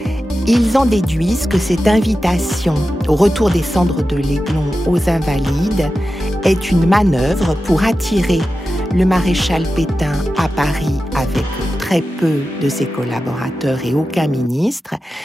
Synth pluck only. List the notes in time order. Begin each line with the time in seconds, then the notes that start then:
0.05 C5
0.18 C4
0.30 D4
0.42 C5
0.55 C4
0.67 D4
0.79 C5
0.92 C4
1.04 D4
1.16 C5
1.28 C4
1.41 D4
1.53 C5
1.65 C4
1.78 D4
1.90 C5
2.02 C4
2.15 D4
2.27 C5
2.39 C4
2.51 D4
2.64 C5
2.76 C4
2.88 D4
3.01 C5
3.13 C4
3.25 D4
3.38 C5
3.50 C4
3.62 D4
3.74 C5
3.87 C4
3.99 A4
4.11 G5
4.24 G4
4.36 A4
4.48 G5
4.60 G4
4.73 A4
4.85 G5
4.97 G4
5.10 A4
5.22 G5
5.34 G4
5.46 A4
5.59 G5
5.71 G4
5.83 A4
5.96 G5
6.08 G4
6.20 A4
6.33 G5
6.45 G4
6.57 A4
6.69 G5
6.82 G4
6.94 A4
7.06 G5
7.18 G4
7.31 A4
7.43 G5
7.55 G4
7.68 A4
7.80 G5
7.92 G4
8.05 A4
8.17 G5
8.29 G4
8.41 A4
8.54 G5
8.66 G4
8.78 A4
8.91 G5
9.03 G4
9.15 A4
9.28 G5
9.40 G4
9.52 A4
9.64 G5
9.77 G4
9.89 A4
10.01 G5
10.14 G4
10.26 A4
10.38 G5
10.51 G4
10.63 A4
10.75 G5
10.87 G4
11.00 A4
11.12 B4
11.24 D5
11.37 G4
11.49 B5
11.61 G4
11.73 G4
11.86 E4
11.98 E4
12.10 E5
12.23 E4
12.35 E4
12.47 E5
12.60 E4
12.72 E4
12.84 E5
12.97 E4
13.09 E4
13.21 E5
13.33 E4
13.46 E4
13.58 E5
13.70 E4
13.82 E4
13.95 E5
14.07 E4
14.19 E4
14.32 E5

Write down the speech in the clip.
ils en déduisent que cette invitation au retour des cendres de l'Aiglon aux Invalides est une manœuvre pour attirer le maréchal Pétain à Paris avec très peu de ses collaborateurs et aucun ministre,